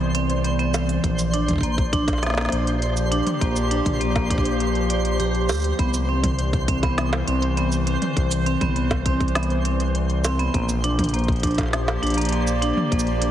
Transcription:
Already playing: analog synth bass C2, ambient pad E3 C5 D5, synth texture C5
0.15 vibraphone C4, closed hi-hat
0.30 closed hi-hat
0.44 vibraphone B3, closed hi-hat
0.59 vibraphone B3, closed hi-hat
0.74 vibraphone C4, closed hi-hat, high bongo, cabasa
0.89 closed hi-hat
1.04 analog synth bass A#1, ambient pad F3, kick, closed hi-hat
1.19 closed hi-hat, cabasa
1.34 vibraphone D4, closed hi-hat
1.48 kick, closed hi-hat, mid tom
1.51 kick
1.53 kick
1.56 kick
1.58 kick
1.61 vibraphone A#3, kick, closed hi-hat
1.75 ambient pad A#3, kick, closed hi-hat
1.93 vibraphone D4, kick, closed hi-hat
2.08 kick, closed hi-hat, high bongo
2.13 high bongo
2.18 high bongo
2.23 vibraphone A#3, snare, closed hi-hat, high bongo
2.26 snare, high bongo
2.30 ambient pad G4, snare, high bongo
2.34 vibraphone A#3, snare
2.38 snare, closed hi-hat, high bongo
2.41 snare
2.45 snare
2.49 analog synth bass A#1, vibraphone D4, snare, closed hi-hat
2.67 closed hi-hat
2.82 closed hi-hat
2.97 closed hi-hat, cabasa
3.12 vibraphone D4, closed hi-hat
3.27 closed hi-hat, mid tom
3.41 analog synth bass A#1, vibraphone A#3, kick, closed hi-hat
3.56 closed hi-hat, cabasa
3.71 vibraphone D4, closed hi-hat
3.86 analog synth bass A#1, kick, closed hi-hat, mid tom
4.01 vibraphone A#3, closed hi-hat
4.16 vibraphone A#3, kick, closed hi-hat, high bongo
4.30 vibraphone D4, kick, closed hi-hat
4.38 kick
4.45 closed hi-hat
4.60 closed hi-hat
4.75 closed hi-hat
4.90 vibraphone D5, closed hi-hat
5.05 closed hi-hat
5.20 analog synth bass A#1, vibraphone G4, closed hi-hat
5.35 closed hi-hat
5.49 analog synth bass D2, vibraphone G4, high bongo, cabasa
5.52 cabasa
5.54 cabasa
5.57 cabasa
5.59 cabasa
5.62 closed hi-hat, cabasa
5.79 analog synth bass C2, ambient pad E3, vibraphone B3, kick, closed hi-hat
5.94 closed hi-hat, cabasa
6.09 vibraphone C4
6.23 kick, closed hi-hat, mid tom
6.39 closed hi-hat
6.53 kick, closed hi-hat
6.68 vibraphone C4, kick, closed hi-hat
6.83 vibraphone B3, kick, closed hi-hat, high bongo
6.98 vibraphone B3, snare, closed hi-hat
7.02 ambient pad C5
7.13 closed hi-hat, high bongo
7.27 analog synth bass C2, vibraphone C4, closed hi-hat
7.42 closed hi-hat
7.57 vibraphone B3, closed hi-hat
7.72 closed hi-hat, cabasa
7.87 vibraphone C4, closed hi-hat
8.02 closed hi-hat, mid tom
8.17 analog synth bass C2, kick, closed hi-hat
8.31 closed hi-hat, cabasa
8.46 vibraphone C4, closed hi-hat
8.61 analog synth bass C2, vibraphone B3, kick, closed hi-hat, mid tom
8.76 vibraphone B3, closed hi-hat
8.91 kick, closed hi-hat, high bongo
9.06 vibraphone C4, kick, closed hi-hat
9.20 kick, closed hi-hat
9.28 closed hi-hat
9.35 vibraphone B3, snare, closed hi-hat
9.43 closed hi-hat
9.50 closed hi-hat
9.65 vibraphone C4, closed hi-hat
9.80 closed hi-hat
9.95 closed hi-hat
10.10 closed hi-hat
10.25 vibraphone C4, closed hi-hat, high bongo, cabasa
10.39 vibraphone B3, closed hi-hat
10.54 analog synth bass A#1, ambient pad F3, vibraphone A#3, kick, closed hi-hat
10.69 closed hi-hat, cabasa
10.81 vibraphone D4, ambient pad G4, closed hi-hat
10.99 kick, closed hi-hat, mid tom
11.04 closed hi-hat
11.09 closed hi-hat
11.14 vibraphone A#3, ambient pad A#3, closed hi-hat
11.19 closed hi-hat
11.24 closed hi-hat
11.28 kick, closed hi-hat
11.32 closed hi-hat
11.36 closed hi-hat
11.40 kick, closed hi-hat
11.43 vibraphone D4, closed hi-hat
11.47 ambient pad D5, closed hi-hat
11.51 closed hi-hat
11.54 kick, closed hi-hat
11.58 closed hi-hat, high bongo
11.61 high bongo
11.63 high bongo
11.66 high bongo
11.68 high bongo
11.71 snare, closed hi-hat, high bongo
11.88 closed hi-hat, high bongo
12.03 analog synth bass A#1, vibraphone D4, closed hi-hat
12.07 closed hi-hat
12.10 closed hi-hat
12.14 vibraphone A#3, closed hi-hat
12.18 closed hi-hat
12.21 closed hi-hat
12.25 closed hi-hat
12.29 vibraphone A#3, closed hi-hat
12.32 closed hi-hat
12.47 closed hi-hat, cabasa
12.62 vibraphone D4, closed hi-hat
12.77 mid tom
12.92 analog synth bass A#1, vibraphone A#3, kick, closed hi-hat
12.99 cabasa
13.07 closed hi-hat
13.22 vibraphone D4, closed hi-hat

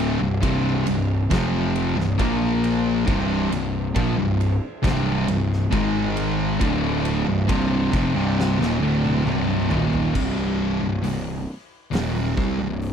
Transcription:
Already playing: picked electric bass D1, distorted electric guitar D2 A2 D3
0.20 picked electric bass C1, distorted electric guitar C2 G2
0.42 picked electric bass C1, distorted electric guitar C2 G2 C3, kick, ride
0.87 picked electric bass C1, distorted electric guitar C2 G2, ride
1.30 picked electric bass F1, distorted electric guitar F2 C3 F3, kick, snare, ride
1.76 ride
1.97 picked electric bass C1, distorted electric guitar C2 G2, snare
2.18 picked electric bass A#1, distorted electric guitar A#2 F3 A#3, kick, ride
2.64 ride
3.06 picked electric bass C1, distorted electric guitar C2 G2 C3, kick, ride
3.51 picked electric bass C1, distorted electric guitar C2 G2, ride
3.95 picked electric bass A#1, distorted electric guitar A#2 F3, kick, ride
4.17 picked electric bass C1, distorted electric guitar C2 G2
4.41 ride
4.82 picked electric bass C1, distorted electric guitar C2 G2 C3, kick, ride
4.87 snare
5.28 picked electric bass C1, distorted electric guitar C2 G2, ride
5.53 snare
5.71 picked electric bass G#1, distorted electric guitar G#2 D#3 G#3, kick, ride
6.17 ride
6.60 picked electric bass D1, distorted electric guitar D2 A2 D3, kick, ride
7.05 ride
7.27 picked electric bass C1, distorted electric guitar C2 G2
7.48 picked electric bass C1, distorted electric guitar C2 G2 C3, kick, ride
7.93 picked electric bass F1, distorted electric guitar F2 C3, kick, ride
8.15 picked electric bass C1, distorted electric guitar C2 G2 C3
8.40 snare
8.59 picked electric bass D#1, distorted electric guitar D#2 A#2, snare
8.81 picked electric bass D1, distorted electric guitar D2 A2 D3
9.04 high tom
9.26 picked electric bass C1, distorted electric guitar C2 G2 C3, mid tom
9.70 picked electric bass D#1, distorted electric guitar D#2 A#2 D#3, floor tom
9.93 floor tom
10.14 picked electric bass C1, distorted electric guitar C2 G2 C3, kick, crash
10.81 picked electric bass C1, distorted electric guitar C2 G2
11.02 picked electric bass C1, distorted electric guitar C2 G2, open hi-hat
11.91 picked electric bass D#1, distorted electric guitar D#2 A#2 D#3, open hi-hat
11.95 snare
12.36 picked electric bass C2, distorted electric guitar C3 G3, kick
12.59 picked electric bass C1, distorted electric guitar C2 G2
12.82 open hi-hat

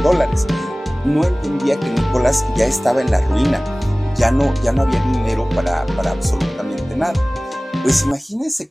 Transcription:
Already playing: upright bass G1, violin section G3 A#3 D4 F4, clean electric guitar C4, hammered dulcimer G4 A4
0.12 snare, closed hi-hat
0.33 clean electric guitar G3, kick
0.49 hammered dulcimer C5, snare, closed hi-hat
0.70 clean electric guitar G4
0.86 upright bass F1, closed hi-hat
1.07 clean electric guitar C4
1.23 violin section D#4 A5, hammered dulcimer A#4, kick, closed hi-hat
1.44 clean electric guitar G3, closed hi-hat
1.60 hammered dulcimer A#4, closed hi-hat
1.81 clean electric guitar G4, snare
1.97 upright bass G1, hammered dulcimer A4, snare, closed hi-hat
2.18 clean electric guitar C4
2.34 closed hi-hat
2.55 clean electric guitar G3, snare
2.71 closed hi-hat
2.92 clean electric guitar G4, hammered dulcimer G4
3.07 upright bass C2, kick, closed hi-hat
3.29 clean electric guitar C4, hammered dulcimer D#4
3.45 upright bass G1, snare, closed hi-hat
3.66 clean electric guitar G3, closed hi-hat
3.82 upright bass G1, closed hi-hat
4.03 clean electric guitar G4
4.19 upright bass G1, violin section A#3 C4 C5, hammered dulcimer C5, kick, closed hi-hat
4.40 clean electric guitar C4, snare
4.56 closed hi-hat
4.77 clean electric guitar G3, hammered dulcimer A4, kick
4.92 upright bass G1, snare, closed hi-hat
5.13 clean electric guitar G4, closed hi-hat
5.30 closed hi-hat
5.51 clean electric guitar C4, snare
5.67 closed hi-hat
5.88 clean electric guitar G3, hammered dulcimer A#4, snare
6.04 snare, closed hi-hat
6.25 clean electric guitar G4, kick
6.40 hammered dulcimer D5, snare, closed hi-hat
6.62 clean electric guitar C4
6.78 upright bass F1, closed hi-hat
6.99 clean electric guitar G3
7.15 violin section G3 D#4, hammered dulcimer C5, kick, closed hi-hat
7.36 clean electric guitar G4, closed hi-hat
7.52 hammered dulcimer C5, closed hi-hat
7.73 clean electric guitar C4, snare
7.89 upright bass G1, hammered dulcimer C5, snare, closed hi-hat

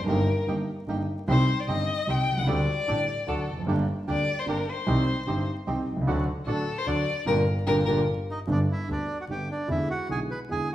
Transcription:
0.02 grand piano F#2
0.06 grand piano G1 G2 D#3 G3 A#3 G4, double bass G1, bandoneon A#3 D#4 G4, violin A#4
0.47 grand piano G1 G2 D#3 G3 A#3 G4, double bass G1, bandoneon A#3 D#4 G4
0.87 grand piano G1 G2 D#3 G3 A#3 G4, double bass G1, bandoneon A#3 D#4 G4
1.27 grand piano C2 C3 D#3 G3 C4 G4, double bass C2, bandoneon C4 D#4 G4, violin C5
1.60 violin D5
1.68 grand piano G1 G2 D#3 G3 C4 G4, double bass G1, bandoneon C4 D#4 G4, violin D#5
2.07 grand piano C2 C3 D#3 G3 C4 G4, double bass C2, bandoneon C4 D#4 G4, violin G5
2.28 grand piano B1, double bass C2
2.37 grand piano C2, violin F#5
2.42 grand piano C#2
2.47 grand piano D2 D3 G3 A3 G4, double bass D2, bandoneon A3 D4 G4, violin D5
2.87 grand piano A1 A2 D3 G3 A3 G4, double bass A1, bandoneon A3 D4 G4
3.26 grand piano D2 D3 F#3 A3 F#4, double bass D2, bandoneon A3 D4 F#4, violin A4
3.48 double bass F1, grand piano E2
3.57 grand piano F2
3.61 grand piano F#2
3.66 grand piano G1 G2 D3 G3 A#3 G4, double bass G1, bandoneon A#3 D4 G4
4.07 grand piano D2 D3 G3 A#3 G4, double bass D2, bandoneon A#3 D4 G4, violin D5
4.39 violin C5
4.46 grand piano G1 G2 D3 G3 A#3 G4, double bass G1, bandoneon A#3 D4 G4
4.50 violin A#4
4.69 violin C5
4.86 grand piano C2 C3 D#3 G3 C4 G4, double bass C2, bandoneon C4 D#4 G4
5.26 grand piano G1 G2 D#3 G3 C4 G4, double bass G1, bandoneon C4 D#4 G4
5.67 grand piano C2 C3 D#3 G3 C4 G4, double bass C2, bandoneon C4 D#4 G4
5.87 double bass C2
5.93 grand piano B1 C2
6.01 grand piano C#2
6.06 double bass D2, grand piano D2 D3 F#3 A3 F#4, bandoneon A3 D4 F#4
6.46 double bass A1, grand piano A1 A2 D3 F#3 A3 F#4, bandoneon A3 D4 F#4, violin A4
6.78 violin C5
6.86 grand piano D2 D3 F#3 A3 F#4, double bass D2, bandoneon A3 D4 F#4, violin D5
7.26 double bass G1, grand piano A#2 D3 G3, bandoneon A#3 D4 G4, violin A#4
7.67 double bass G1, grand piano A#2 D3 G3, bandoneon A#3 D4 G4, violin A#4
7.85 double bass G1, grand piano A#2 D3 G3, bandoneon A#3 D4 G4, violin A#4
8.30 bandoneon D#4 D#5
8.47 grand piano G1 G2 D3 G3 B3 G4, double bass G1, bandoneon D4
8.52 bandoneon D5
8.71 bandoneon E4 E5
8.88 grand piano D2 D3 G3 B3 G4, double bass D2, bandoneon D4
8.92 bandoneon D5
9.20 bandoneon F#4 F#5
9.29 double bass G1, grand piano G1 G2 D3 G3 B3 G4, bandoneon G4 G5
9.51 bandoneon D4 D5
9.68 grand piano E2 D3 E3 G#3 B3 E4, double bass E2, bandoneon E4 E5
9.90 bandoneon F#4 F#5
10.09 grand piano B1 B2 D3 G#3 B3 E4, double bass B1, bandoneon G#4 G#5
10.30 bandoneon B4 B5
10.49 grand piano E2 D3 E3 G#3 B3 E4, double bass E2, bandoneon G#4 G#5

